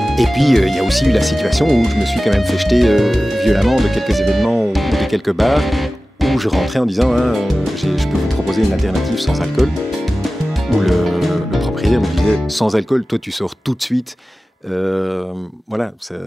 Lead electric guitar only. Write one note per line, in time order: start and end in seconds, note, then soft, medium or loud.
0.00 0.28 G#5 medium
0.26 0.90 F5 medium
0.90 1.55 D#5 medium
1.56 2.15 F5 loud
2.19 2.34 D#5 medium
2.35 2.80 D#5 medium
2.83 3.60 C#5 medium
3.64 4.09 C#5 medium
4.13 4.42 D5 medium
4.77 4.87 C5 medium
4.77 4.87 D5 medium
4.77 4.87 G5 medium
4.93 5.03 C5 medium
4.93 5.03 D5 medium
4.93 5.03 G5 medium
5.41 5.51 C5 medium
5.41 5.51 D5 medium
5.41 5.51 G5 medium
5.55 5.66 C5 medium
5.55 5.66 D5 medium
5.55 5.66 G5 loud
5.72 5.83 C5 medium
5.72 5.83 D5 medium
5.72 5.83 G5 medium
6.21 6.32 C5 medium
6.21 6.32 D5 medium
6.21 6.32 G5 medium
6.53 6.64 C5 medium
6.53 6.64 D5 medium
6.53 6.64 G5 medium